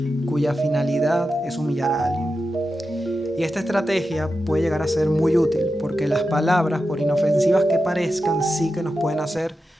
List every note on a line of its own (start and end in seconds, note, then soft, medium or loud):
0.00 1.96 C#3 soft
0.06 0.34 A#3 soft
0.23 0.51 F4 soft
0.40 0.97 A#4 soft
0.58 0.65 D#5 medium
0.65 0.72 D#5 medium
0.72 1.04 A#3 soft
0.72 0.79 D#5 medium
0.79 0.86 D#5 medium
0.86 0.93 D#5 medium
0.93 1.22 F4 soft
0.93 0.99 D#5 medium
0.99 1.07 D#5 medium
1.07 1.68 A#4 soft
1.07 1.13 D#5 medium
1.13 1.19 D#5 medium
1.19 1.26 D#5 medium
1.29 1.80 F5 medium
1.48 1.76 A#3 soft
1.65 1.94 F4 medium
1.82 2.00 A#4 medium
1.82 2.01 G#5 medium
1.99 4.09 F#2 medium
1.99 2.52 F#5 medium
2.18 2.47 A#3 soft
2.37 2.65 F4 soft
2.53 3.11 A#4 medium
2.53 2.72 D#5 medium
2.71 2.79 C#5 medium
2.79 2.86 C#5 soft
2.86 3.18 A#3 soft
2.86 2.92 C#5 soft
2.92 2.99 C#5 soft
2.99 3.07 C#5 soft
3.06 3.35 F4 medium
3.06 3.13 C#5 soft
3.13 3.22 C#5 soft
3.22 3.80 A#4 medium
3.22 3.29 C#5 soft
3.29 3.35 C#5 soft
3.35 3.43 C#5 soft
3.43 3.50 C#5 soft
3.50 3.57 C#5 soft
3.57 3.88 A#3 soft
3.57 3.65 C#5 soft
3.65 3.72 C#5 soft
3.72 3.79 C#5 soft
3.77 4.05 F4 soft
3.77 3.86 C#5 soft
3.86 3.94 C#5 soft
3.94 4.13 A#4 medium
3.94 4.01 C#5 soft
4.01 4.09 C#5 soft
4.12 6.23 F2 medium
4.32 4.59 G#3 soft
4.49 4.77 G4 medium
4.67 5.24 G#4 soft
4.84 4.92 A#4 medium
4.92 5.00 A#4 medium
5.00 5.30 G#3 soft
5.00 5.07 A#4 medium
5.07 5.15 A#4 medium
5.15 5.23 A#4 medium
5.20 5.48 G4 medium
5.20 5.30 A#4 medium
5.30 5.37 A#4 medium
5.37 5.94 G#4 soft
5.37 5.44 A#4 medium
5.44 5.52 A#4 medium
5.56 6.07 C5 medium
5.74 6.02 G#3 soft
5.92 6.21 G4 medium
6.10 6.28 G#4 soft
6.10 6.28 D#5 medium
6.28 8.37 E3 medium
6.45 6.74 G#3 soft
6.63 6.92 F#4 soft
6.80 7.38 G#4 medium
7.00 7.07 D5 medium
7.07 7.15 D5 medium
7.15 7.45 G#3 soft
7.15 7.22 D5 medium
7.22 7.29 D5 soft
7.29 7.36 D5 medium
7.34 7.63 F#4 soft
7.34 7.43 D5 soft
7.43 7.50 D5 medium
7.50 8.09 G#4 soft
7.50 7.56 D5 medium
7.56 7.63 D5 medium
7.63 7.68 D5 soft
7.70 8.21 E5 medium
7.87 8.16 G#3 soft
8.04 8.33 F#4 medium
8.23 8.41 G#4 medium
8.23 8.41 G#5 medium
8.40 9.38 D#3 soft
8.40 8.92 G5 medium
8.59 8.88 G#3 soft
8.77 9.06 F4 soft
8.96 9.38 G#4 soft
8.96 9.14 F5 medium
9.13 9.38 D#5 medium
9.32 9.38 G#3 soft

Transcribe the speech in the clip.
cuya finalidad es humillar a alguien. Y esta estrategia puede llegar a ser muy útil porque las palabras, por inofensivas que parezcan, sí que nos pueden hacer